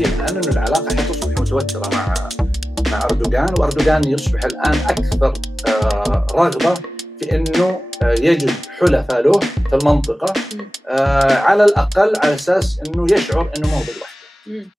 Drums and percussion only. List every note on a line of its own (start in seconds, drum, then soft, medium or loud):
0.05 snare loud
0.05 maracas soft
0.20 cross-stick medium
0.28 closed hi-hat loud
0.28 maracas medium
0.43 closed hi-hat medium
0.43 maracas medium
0.51 kick loud
0.51 maracas soft
0.67 closed hi-hat medium
0.75 closed hi-hat loud
0.75 maracas medium
0.90 closed hi-hat medium
0.90 maracas medium
0.98 snare loud
0.98 maracas soft
1.13 closed hi-hat medium
1.22 closed hi-hat loud
1.22 maracas medium
1.37 kick loud
1.37 closed hi-hat medium
1.37 maracas medium
1.46 maracas soft
1.60 closed hi-hat soft
1.69 closed hi-hat loud
1.69 maracas medium
1.84 closed hi-hat medium
1.84 maracas soft
1.92 snare loud
1.92 maracas soft
2.07 kick loud
2.16 cross-stick medium
2.16 closed hi-hat loud
2.16 maracas medium
2.31 closed hi-hat medium
2.31 maracas medium
2.39 kick loud
2.54 closed hi-hat medium
2.63 closed hi-hat loud
2.77 closed hi-hat medium
2.86 snare loud
3.01 closed hi-hat medium
3.09 cross-stick medium
3.09 closed hi-hat loud
3.24 closed hi-hat medium
3.48 closed hi-hat medium
3.56 kick loud
3.56 closed hi-hat loud
3.71 closed hi-hat medium
3.80 snare loud
3.95 cross-stick medium
4.03 closed hi-hat loud
4.18 closed hi-hat medium
4.26 kick loud
4.42 closed hi-hat soft
4.50 closed hi-hat loud
4.65 closed hi-hat medium
4.74 snare loud
4.89 closed hi-hat medium
4.97 closed hi-hat loud
5.12 kick loud
5.12 closed hi-hat medium
5.35 closed hi-hat soft
5.44 closed hi-hat loud
5.59 closed hi-hat medium
5.67 snare loud
5.82 kick loud
5.82 closed hi-hat soft
5.91 cross-stick medium
5.91 closed hi-hat loud
6.05 closed hi-hat medium
6.14 kick loud
6.29 closed hi-hat medium
6.52 closed hi-hat medium
6.61 snare loud
6.76 closed hi-hat medium
6.84 cross-stick soft
6.99 closed hi-hat medium
7.23 closed hi-hat soft
7.31 kick loud
7.46 closed hi-hat medium
7.55 snare loud
7.70 cross-stick medium
7.93 closed hi-hat medium
8.01 kick loud
8.17 closed hi-hat medium
8.40 closed hi-hat medium
8.48 snare loud
8.63 closed hi-hat medium
8.87 kick medium
8.87 closed hi-hat medium
9.10 closed hi-hat soft
9.34 closed hi-hat medium
9.42 snare loud
9.57 kick loud
9.66 cross-stick medium
9.80 closed hi-hat medium
9.89 kick loud
10.04 closed hi-hat medium
10.27 closed hi-hat medium
10.36 snare loud
10.51 closed hi-hat medium
10.59 cross-stick soft
10.74 closed hi-hat medium
10.98 closed hi-hat soft
11.06 kick medium
11.21 closed hi-hat medium
11.30 snare loud
11.45 cross-stick medium
11.68 closed hi-hat medium
11.76 kick loud
11.92 closed hi-hat medium
12.15 closed hi-hat medium
12.23 snare loud
12.38 closed hi-hat medium
12.62 kick loud
12.62 closed hi-hat medium
12.85 closed hi-hat soft
12.94 kick medium
13.09 closed hi-hat medium
13.17 snare loud
13.32 kick loud
13.32 closed hi-hat soft
13.41 cross-stick medium
13.56 closed hi-hat medium
13.64 kick loud
13.64 crash medium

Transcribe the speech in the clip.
هي الآن إنه العلاقة حتصبح متوترة مع مع أردوغان وأردوغان يصبح الآن أكثر رغبة في أنه يجد حلفاء له في المنطقة على الأقل على أساس أنه يشعر أنه ما هو بالوحدة.